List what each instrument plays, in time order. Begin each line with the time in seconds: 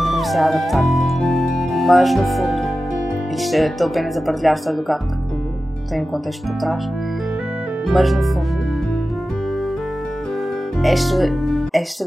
Already playing: upright bass G1, steel-string acoustic guitar G2 E3 D4, bansuri D6
0.05 steel-string acoustic guitar E4
0.25 steel-string acoustic guitar G2 D4, bansuri G5
0.52 steel-string acoustic guitar E4
0.72 upright bass F1, steel-string acoustic guitar F2 F4, bansuri B5
1.00 steel-string acoustic guitar C4
1.20 steel-string acoustic guitar F3, bansuri A5
1.48 steel-string acoustic guitar F4
1.68 steel-string acoustic guitar C3 C4, bansuri A5
1.95 steel-string acoustic guitar F4, bansuri G5
2.15 upright bass G1, steel-string acoustic guitar G2 D3 B3 D4 F4
2.43 steel-string acoustic guitar D4
2.63 steel-string acoustic guitar D3
2.90 steel-string acoustic guitar F4
3.09 steel-string acoustic guitar G2 D4
3.38 steel-string acoustic guitar F4
3.58 upright bass G1, steel-string acoustic guitar G2 D3 B3 D4 G4
3.85 steel-string acoustic guitar D3
4.33 steel-string acoustic guitar D4
4.55 steel-string acoustic guitar B3
5.01 upright bass F1, steel-string acoustic guitar F2
5.29 steel-string acoustic guitar D3
5.76 steel-string acoustic guitar D4
5.96 steel-string acoustic guitar F2
6.23 steel-string acoustic guitar G2
6.43 upright bass A1, steel-string acoustic guitar A2, clarinet C4
6.71 steel-string acoustic guitar E3
6.92 clarinet E4
7.19 steel-string acoustic guitar C4, clarinet A4
7.39 steel-string acoustic guitar A2, clarinet B4
7.67 steel-string acoustic guitar B2, clarinet A4
7.86 upright bass C2, steel-string acoustic guitar C3 E3 G3 D4 E4, clarinet G4
8.13 steel-string acoustic guitar E3
8.34 clarinet E4
8.61 steel-string acoustic guitar D4, bansuri D4
8.82 upright bass A1, steel-string acoustic guitar G3, bansuri E4
9.10 upright bass G1, bansuri F4
9.29 upright bass G1, steel-string acoustic guitar G2 D4, bansuri G4
9.77 steel-string acoustic guitar D3, bansuri A4
10.05 steel-string acoustic guitar D4
10.24 steel-string acoustic guitar D3 B3, bansuri G4
10.52 steel-string acoustic guitar D4
10.72 upright bass F1, steel-string acoustic guitar F2 D4, bansuri F4
11.20 steel-string acoustic guitar D3, bansuri D4
11.47 steel-string acoustic guitar D4
11.66 steel-string acoustic guitar D3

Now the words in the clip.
me comecei a adaptar. Mas no fundo, isto é, estou apenas a partilhar a história do carro porque tem um contexto por trás, mas no fundo, esta, esta